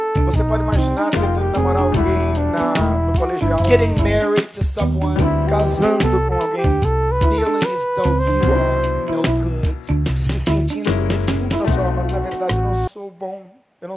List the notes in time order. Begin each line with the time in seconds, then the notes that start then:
Already playing: D#3 A3 C4 D#4 A4
0.15 C2 D4, kick, closed hi-hat
0.33 B1 D#4, muted clean electric guitar stroke, kick, closed hi-hat
0.72 C2 C4 D#4, kick, closed hi-hat
0.98 D4 D#4
1.12 G#3 A#3 D#4 F4, finger snap, muted clean electric guitar stroke, snare, closed hi-hat
1.16 F1 F4
1.23 G5
1.39 G4
1.55 F1 C4 G#4, closed hi-hat
1.77 D4, closed hi-hat
1.92 E1 G3 A3 E4, kick, closed hi-hat
1.97 D4 E4 F#4
2.35 D4, muted clean electric guitar stroke, closed hi-hat
2.57 B3, muted fingered electric bass stroke, snare, closed hi-hat
2.75 E1 A3 E4, finger snap, snare, closed hi-hat
3.14 F#4, kick, closed hi-hat
3.19 muted clean electric guitar stroke
3.39 G1 D4 E4, closed hi-hat
3.58 F#1, muted clean electric guitar stroke, closed hi-hat
3.97 G1 E4, kick, closed hi-hat
4.22 D4
4.36 finger snap, muted clean electric guitar stroke, snare, closed hi-hat
4.61 kick
4.79 D#2 B3, closed hi-hat
5.01 D4, closed hi-hat
5.16 G3 B3, kick, closed hi-hat
5.20 D2 C4 D4 E4
5.48 G4
5.59 muted clean electric guitar stroke, closed hi-hat
5.75 G4
5.82 C4, muted fingered electric bass stroke, snare, closed hi-hat
6.00 C2 B3 A4, finger snap, snare, closed hi-hat
6.30 A4
6.41 muted clean electric guitar stroke, closed hi-hat
6.57 G4
6.64 D2 D4, kick, closed hi-hat
6.82 C2 A4, muted clean electric guitar stroke, kick, closed hi-hat
7.12 B4
7.21 D2 E4, kick, closed hi-hat
7.38 A4
7.47 D4
7.61 finger snap, muted clean electric guitar stroke, snare, closed hi-hat
7.65 B4
8.04 C#2 C4, closed hi-hat
8.19 C5
8.26 D4, closed hi-hat
8.40 C2 B2 F#3, kick, closed hi-hat
8.45 C4 D4
8.49 D#4
8.55 E4
8.84 muted clean electric guitar stroke, closed hi-hat
9.08 E4, muted fingered electric bass stroke
9.24 B1 E4, finger snap, snare, closed hi-hat
9.63 muted clean electric guitar stroke, kick, closed hi-hat
9.87 D2 D4, closed hi-hat
10.06 C2, muted clean electric guitar stroke, snare, closed hi-hat
10.29 snare
10.46 D2 E4, snare, closed hi-hat
10.69 D4, closed hi-hat
10.85 F#1 G#3 A#3 C#4, muted clean electric guitar stroke, snare, closed hi-hat
10.90 E4
11.10 snare
11.28 C#4, snare, closed hi-hat
11.50 E4, snare, closed hi-hat
11.64 A3 C4, kick, closed hi-hat
11.69 B1 D#4 F#4
12.04 F4
12.09 F#4, closed hi-hat
12.31 muted fingered electric bass stroke, cross-stick, closed hi-hat
12.49 A1, cross-stick, closed hi-hat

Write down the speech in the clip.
Você pode imaginar tentando namorar alguém na, no colegial, getting married to someone, casando com alguém, feeling as though you are no good? se sentindo no fundo da sua alma, na verdade eu não sou bom, eu não